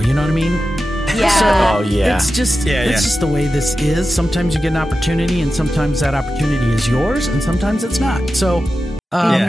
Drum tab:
RD |xxxxxxxx|xxxxxxxx|xxxxxxxx|
TB |--x---x-|--x---x-|--x---x-|
SD |--o---o-|--o---o-|--o---o-|
BD |o---oo-o|o--ooo--|o---o--o|